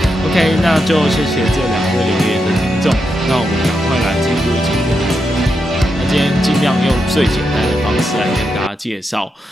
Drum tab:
TB |--x-x-x-x-x-x-x-|--x-x-x-x-x-x-x-|--x-x-x-x-x-x-x-|
SD |----o-------o---|----o-------o---|----o-------o---|
FT |o--o--o-o-----o-|o-----o-o--o--o-|o--o--o-o-----o-|
BD |o-------o-------|o-------------o-|o-----o-o-------|